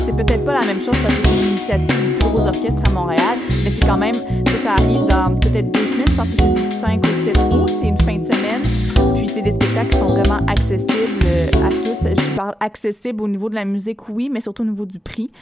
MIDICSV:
0, 0, Header, 1, 4, 480
1, 0, Start_track
1, 0, Tempo, 643087
1, 928, Time_signature, 4, 2, 24, 8
1, 9237, End_track
2, 0, Start_track
2, 0, Title_t, "FM electric piano"
2, 0, Program_c, 0, 5
2, 0, Control_c, 0, 64, 127
2, 0, Note_on_c, 0, 59, 80
2, 0, Note_on_c, 0, 63, 74
2, 0, Note_on_c, 0, 64, 74
2, 0, Note_on_c, 0, 66, 90
2, 0, Note_on_c, 0, 68, 96
2, 495, Note_off_c, 0, 59, 0
2, 496, Note_off_c, 0, 63, 0
2, 498, Note_off_c, 0, 64, 0
2, 500, Note_off_c, 0, 66, 0
2, 924, Note_on_c, 0, 59, 89
2, 927, Note_on_c, 0, 63, 80
2, 929, Note_on_c, 0, 64, 75
2, 933, Note_on_c, 0, 66, 101
2, 937, Control_c, 0, 64, 0
2, 940, Note_off_c, 0, 68, 0
2, 1087, Control_c, 0, 64, 127
2, 1411, Note_off_c, 0, 59, 0
2, 1413, Note_off_c, 0, 63, 0
2, 1414, Note_off_c, 0, 64, 0
2, 1416, Note_off_c, 0, 66, 0
2, 1643, Note_on_c, 0, 59, 85
2, 1646, Note_on_c, 0, 63, 81
2, 1649, Note_on_c, 0, 64, 77
2, 1652, Note_on_c, 0, 68, 92
2, 1726, Note_off_c, 0, 59, 0
2, 1727, Note_off_c, 0, 63, 0
2, 1729, Note_off_c, 0, 64, 0
2, 1730, Note_off_c, 0, 68, 0
2, 1764, Note_on_c, 0, 59, 82
2, 1768, Note_on_c, 0, 63, 79
2, 1769, Note_on_c, 0, 64, 76
2, 1773, Note_on_c, 0, 66, 83
2, 2413, Note_off_c, 0, 59, 0
2, 2415, Note_off_c, 0, 63, 0
2, 2415, Note_off_c, 0, 64, 0
2, 2417, Note_off_c, 0, 66, 0
2, 2845, Note_on_c, 0, 57, 88
2, 2847, Note_on_c, 0, 61, 82
2, 2851, Note_on_c, 0, 63, 79
2, 2853, Note_on_c, 0, 66, 101
2, 2858, Control_c, 0, 64, 0
2, 2991, Control_c, 0, 64, 127
2, 3331, Note_off_c, 0, 57, 0
2, 3332, Note_off_c, 0, 61, 0
2, 3334, Note_off_c, 0, 63, 0
2, 3335, Note_off_c, 0, 66, 0
2, 3564, Note_on_c, 0, 57, 93
2, 3567, Note_on_c, 0, 61, 79
2, 3570, Note_on_c, 0, 63, 78
2, 3573, Note_on_c, 0, 66, 95
2, 3646, Note_off_c, 0, 57, 0
2, 3648, Note_off_c, 0, 61, 0
2, 3649, Note_off_c, 0, 63, 0
2, 3651, Note_off_c, 0, 66, 0
2, 3686, Note_on_c, 0, 57, 87
2, 3689, Note_on_c, 0, 61, 79
2, 3690, Note_on_c, 0, 62, 65
2, 3694, Note_on_c, 0, 66, 94
2, 3736, Note_off_c, 0, 62, 0
2, 3739, Note_on_c, 0, 63, 79
2, 4333, Note_off_c, 0, 57, 0
2, 4335, Note_off_c, 0, 61, 0
2, 4338, Note_off_c, 0, 66, 0
2, 4360, Note_off_c, 0, 63, 0
2, 4763, Note_on_c, 0, 56, 89
2, 4766, Note_on_c, 0, 59, 82
2, 4770, Note_on_c, 0, 63, 78
2, 4771, Note_on_c, 0, 66, 96
2, 4775, Control_c, 0, 64, 0
2, 4927, Control_c, 0, 64, 127
2, 5250, Note_off_c, 0, 56, 0
2, 5251, Note_off_c, 0, 59, 0
2, 5254, Note_off_c, 0, 63, 0
2, 5254, Note_off_c, 0, 66, 0
2, 5485, Note_on_c, 0, 56, 86
2, 5487, Note_on_c, 0, 59, 79
2, 5490, Note_on_c, 0, 63, 77
2, 5493, Note_on_c, 0, 66, 92
2, 5566, Note_off_c, 0, 56, 0
2, 5567, Note_off_c, 0, 59, 0
2, 5569, Note_off_c, 0, 63, 0
2, 5570, Note_off_c, 0, 66, 0
2, 5604, Note_on_c, 0, 56, 90
2, 5606, Note_on_c, 0, 59, 74
2, 5609, Note_on_c, 0, 63, 80
2, 5612, Note_on_c, 0, 66, 100
2, 6252, Note_off_c, 0, 56, 0
2, 6253, Note_off_c, 0, 59, 0
2, 6255, Note_off_c, 0, 63, 0
2, 6256, Note_off_c, 0, 66, 0
2, 6686, Note_on_c, 0, 59, 88
2, 6692, Note_on_c, 0, 61, 79
2, 6693, Note_on_c, 0, 64, 84
2, 6695, Control_c, 0, 64, 0
2, 6696, Note_on_c, 0, 67, 98
2, 6819, Control_c, 0, 64, 127
2, 7171, Note_off_c, 0, 59, 0
2, 7174, Note_off_c, 0, 61, 0
2, 7175, Note_off_c, 0, 64, 0
2, 7176, Note_off_c, 0, 67, 0
2, 7405, Note_on_c, 0, 59, 85
2, 7407, Note_on_c, 0, 61, 78
2, 7410, Note_on_c, 0, 64, 78
2, 7415, Note_on_c, 0, 67, 96
2, 7486, Note_off_c, 0, 59, 0
2, 7487, Note_off_c, 0, 61, 0
2, 7488, Note_off_c, 0, 64, 0
2, 7491, Note_off_c, 0, 67, 0
2, 7525, Note_on_c, 0, 59, 85
2, 7526, Note_on_c, 0, 61, 80
2, 7531, Note_on_c, 0, 64, 73
2, 7533, Note_on_c, 0, 67, 95
2, 8172, Note_off_c, 0, 59, 0
2, 8173, Note_off_c, 0, 61, 0
2, 8176, Note_off_c, 0, 64, 0
2, 8177, Note_off_c, 0, 67, 0
2, 8601, Note_on_c, 0, 57, 82
2, 8604, Note_on_c, 0, 61, 76
2, 8606, Note_on_c, 0, 64, 77
2, 8609, Note_on_c, 0, 66, 101
2, 8615, Control_c, 0, 64, 0
2, 8741, Control_c, 0, 64, 127
2, 9089, Note_off_c, 0, 57, 0
2, 9090, Note_off_c, 0, 61, 0
2, 9092, Note_off_c, 0, 64, 0
2, 9093, Note_off_c, 0, 66, 0
2, 9237, End_track
3, 0, Start_track
3, 0, Title_t, "Fingered electric bass"
3, 0, Program_c, 1, 33
3, 90, Note_on_c, 1, 37, 94
3, 210, Note_on_c, 1, 49, 95
3, 221, Note_off_c, 1, 37, 0
3, 379, Note_off_c, 1, 49, 0
3, 689, Note_on_c, 1, 38, 82
3, 859, Note_off_c, 1, 38, 0
3, 930, Note_on_c, 1, 37, 94
3, 1014, Note_off_c, 1, 37, 0
3, 1286, Note_on_c, 1, 39, 86
3, 1372, Note_off_c, 1, 39, 0
3, 1407, Note_on_c, 1, 49, 97
3, 1577, Note_off_c, 1, 49, 0
3, 1767, Note_on_c, 1, 37, 84
3, 1852, Note_off_c, 1, 37, 0
3, 2007, Note_on_c, 1, 37, 102
3, 2131, Note_on_c, 1, 49, 99
3, 2142, Note_off_c, 1, 37, 0
3, 2300, Note_off_c, 1, 49, 0
3, 2608, Note_on_c, 1, 36, 93
3, 2778, Note_off_c, 1, 36, 0
3, 2849, Note_on_c, 1, 35, 96
3, 2933, Note_off_c, 1, 35, 0
3, 3209, Note_on_c, 1, 35, 91
3, 3379, Note_off_c, 1, 35, 0
3, 3566, Note_on_c, 1, 47, 97
3, 3736, Note_off_c, 1, 47, 0
3, 3929, Note_on_c, 1, 35, 107
3, 4013, Note_off_c, 1, 35, 0
3, 4047, Note_on_c, 1, 47, 98
3, 4217, Note_off_c, 1, 47, 0
3, 4531, Note_on_c, 1, 41, 90
3, 4699, Note_off_c, 1, 41, 0
3, 4768, Note_on_c, 1, 40, 96
3, 4852, Note_off_c, 1, 40, 0
3, 5126, Note_on_c, 1, 42, 95
3, 5211, Note_off_c, 1, 42, 0
3, 5248, Note_on_c, 1, 52, 100
3, 5417, Note_off_c, 1, 52, 0
3, 5606, Note_on_c, 1, 40, 94
3, 5691, Note_off_c, 1, 40, 0
3, 5846, Note_on_c, 1, 40, 91
3, 5931, Note_off_c, 1, 40, 0
3, 5968, Note_on_c, 1, 52, 95
3, 6137, Note_off_c, 1, 52, 0
3, 6451, Note_on_c, 1, 34, 102
3, 6619, Note_off_c, 1, 34, 0
3, 6690, Note_on_c, 1, 33, 108
3, 6859, Note_off_c, 1, 33, 0
3, 7054, Note_on_c, 1, 33, 97
3, 7136, Note_off_c, 1, 33, 0
3, 7170, Note_on_c, 1, 45, 110
3, 7339, Note_off_c, 1, 45, 0
3, 7527, Note_on_c, 1, 45, 93
3, 7611, Note_off_c, 1, 45, 0
3, 7767, Note_on_c, 1, 33, 96
3, 7852, Note_off_c, 1, 33, 0
3, 7887, Note_on_c, 1, 45, 108
3, 8056, Note_off_c, 1, 45, 0
3, 8369, Note_on_c, 1, 39, 100
3, 8538, Note_off_c, 1, 39, 0
3, 8607, Note_on_c, 1, 38, 91
3, 8692, Note_off_c, 1, 38, 0
3, 8967, Note_on_c, 1, 40, 98
3, 9051, Note_off_c, 1, 40, 0
3, 9086, Note_on_c, 1, 50, 107
3, 9237, Note_off_c, 1, 50, 0
3, 9237, End_track
4, 0, Start_track
4, 0, Title_t, "Drums"
4, 210, Note_on_c, 9, 36, 100
4, 211, Note_on_c, 9, 42, 69
4, 285, Note_off_c, 9, 36, 0
4, 285, Note_off_c, 9, 42, 0
4, 455, Note_on_c, 9, 38, 61
4, 530, Note_off_c, 9, 38, 0
4, 692, Note_on_c, 9, 38, 100
4, 766, Note_off_c, 9, 38, 0
4, 812, Note_on_c, 9, 38, 95
4, 887, Note_off_c, 9, 38, 0
4, 929, Note_on_c, 9, 36, 104
4, 929, Note_on_c, 9, 49, 101
4, 1004, Note_off_c, 9, 36, 0
4, 1004, Note_off_c, 9, 49, 0
4, 1054, Note_on_c, 9, 38, 35
4, 1128, Note_off_c, 9, 38, 0
4, 1171, Note_on_c, 9, 42, 87
4, 1246, Note_off_c, 9, 42, 0
4, 1411, Note_on_c, 9, 42, 88
4, 1413, Note_on_c, 9, 38, 120
4, 1486, Note_off_c, 9, 42, 0
4, 1488, Note_off_c, 9, 38, 0
4, 1645, Note_on_c, 9, 42, 86
4, 1648, Note_on_c, 9, 36, 107
4, 1720, Note_off_c, 9, 42, 0
4, 1723, Note_off_c, 9, 36, 0
4, 1892, Note_on_c, 9, 42, 85
4, 1966, Note_off_c, 9, 42, 0
4, 2128, Note_on_c, 9, 42, 71
4, 2129, Note_on_c, 9, 36, 109
4, 2202, Note_off_c, 9, 42, 0
4, 2204, Note_off_c, 9, 36, 0
4, 2369, Note_on_c, 9, 42, 92
4, 2374, Note_on_c, 9, 38, 127
4, 2443, Note_off_c, 9, 42, 0
4, 2448, Note_off_c, 9, 38, 0
4, 2612, Note_on_c, 9, 46, 97
4, 2687, Note_off_c, 9, 46, 0
4, 2849, Note_on_c, 9, 36, 120
4, 2850, Note_on_c, 9, 42, 89
4, 2924, Note_off_c, 9, 36, 0
4, 2925, Note_off_c, 9, 42, 0
4, 3086, Note_on_c, 9, 42, 88
4, 3160, Note_off_c, 9, 42, 0
4, 3330, Note_on_c, 9, 42, 89
4, 3332, Note_on_c, 9, 38, 119
4, 3405, Note_off_c, 9, 42, 0
4, 3407, Note_off_c, 9, 38, 0
4, 3563, Note_on_c, 9, 42, 84
4, 3566, Note_on_c, 9, 36, 104
4, 3638, Note_off_c, 9, 42, 0
4, 3641, Note_off_c, 9, 36, 0
4, 3808, Note_on_c, 9, 36, 91
4, 3809, Note_on_c, 9, 42, 88
4, 3883, Note_off_c, 9, 36, 0
4, 3884, Note_off_c, 9, 42, 0
4, 4048, Note_on_c, 9, 36, 96
4, 4048, Note_on_c, 9, 42, 79
4, 4122, Note_off_c, 9, 36, 0
4, 4123, Note_off_c, 9, 42, 0
4, 4284, Note_on_c, 9, 42, 92
4, 4289, Note_on_c, 9, 38, 126
4, 4358, Note_off_c, 9, 42, 0
4, 4363, Note_off_c, 9, 38, 0
4, 4409, Note_on_c, 9, 38, 33
4, 4483, Note_off_c, 9, 38, 0
4, 4530, Note_on_c, 9, 36, 96
4, 4531, Note_on_c, 9, 46, 89
4, 4604, Note_off_c, 9, 36, 0
4, 4606, Note_off_c, 9, 46, 0
4, 4766, Note_on_c, 9, 42, 87
4, 4767, Note_on_c, 9, 36, 113
4, 4841, Note_off_c, 9, 42, 0
4, 4842, Note_off_c, 9, 36, 0
4, 4890, Note_on_c, 9, 38, 38
4, 4965, Note_off_c, 9, 38, 0
4, 5006, Note_on_c, 9, 42, 92
4, 5081, Note_off_c, 9, 42, 0
4, 5251, Note_on_c, 9, 42, 90
4, 5253, Note_on_c, 9, 38, 126
4, 5326, Note_off_c, 9, 42, 0
4, 5328, Note_off_c, 9, 38, 0
4, 5483, Note_on_c, 9, 42, 88
4, 5485, Note_on_c, 9, 36, 109
4, 5558, Note_off_c, 9, 42, 0
4, 5560, Note_off_c, 9, 36, 0
4, 5730, Note_on_c, 9, 42, 90
4, 5805, Note_off_c, 9, 42, 0
4, 5968, Note_on_c, 9, 36, 95
4, 5969, Note_on_c, 9, 42, 75
4, 6043, Note_off_c, 9, 36, 0
4, 6043, Note_off_c, 9, 42, 0
4, 6208, Note_on_c, 9, 42, 88
4, 6213, Note_on_c, 9, 38, 117
4, 6283, Note_off_c, 9, 42, 0
4, 6288, Note_off_c, 9, 38, 0
4, 6332, Note_on_c, 9, 38, 36
4, 6406, Note_off_c, 9, 38, 0
4, 6449, Note_on_c, 9, 46, 100
4, 6523, Note_off_c, 9, 46, 0
4, 6689, Note_on_c, 9, 36, 112
4, 6689, Note_on_c, 9, 42, 92
4, 6763, Note_off_c, 9, 36, 0
4, 6764, Note_off_c, 9, 42, 0
4, 6927, Note_on_c, 9, 42, 85
4, 7002, Note_off_c, 9, 42, 0
4, 7170, Note_on_c, 9, 42, 89
4, 7172, Note_on_c, 9, 38, 122
4, 7245, Note_off_c, 9, 42, 0
4, 7247, Note_off_c, 9, 38, 0
4, 7402, Note_on_c, 9, 42, 88
4, 7405, Note_on_c, 9, 36, 111
4, 7476, Note_off_c, 9, 42, 0
4, 7480, Note_off_c, 9, 36, 0
4, 7648, Note_on_c, 9, 36, 90
4, 7649, Note_on_c, 9, 42, 84
4, 7722, Note_off_c, 9, 36, 0
4, 7723, Note_off_c, 9, 42, 0
4, 7886, Note_on_c, 9, 42, 76
4, 7888, Note_on_c, 9, 36, 106
4, 7961, Note_off_c, 9, 42, 0
4, 7962, Note_off_c, 9, 36, 0
4, 8125, Note_on_c, 9, 42, 92
4, 8130, Note_on_c, 9, 38, 122
4, 8200, Note_off_c, 9, 42, 0
4, 8205, Note_off_c, 9, 38, 0
4, 8249, Note_on_c, 9, 38, 34
4, 8324, Note_off_c, 9, 38, 0
4, 8368, Note_on_c, 9, 36, 98
4, 8368, Note_on_c, 9, 46, 88
4, 8443, Note_off_c, 9, 36, 0
4, 8443, Note_off_c, 9, 46, 0
4, 8607, Note_on_c, 9, 36, 115
4, 8607, Note_on_c, 9, 42, 86
4, 8681, Note_off_c, 9, 36, 0
4, 8682, Note_off_c, 9, 42, 0
4, 8730, Note_on_c, 9, 38, 39
4, 8804, Note_off_c, 9, 38, 0
4, 8845, Note_on_c, 9, 42, 91
4, 8920, Note_off_c, 9, 42, 0
4, 9089, Note_on_c, 9, 42, 91
4, 9091, Note_on_c, 9, 38, 123
4, 9164, Note_off_c, 9, 42, 0
4, 9165, Note_off_c, 9, 38, 0
4, 9237, End_track
0, 0, End_of_file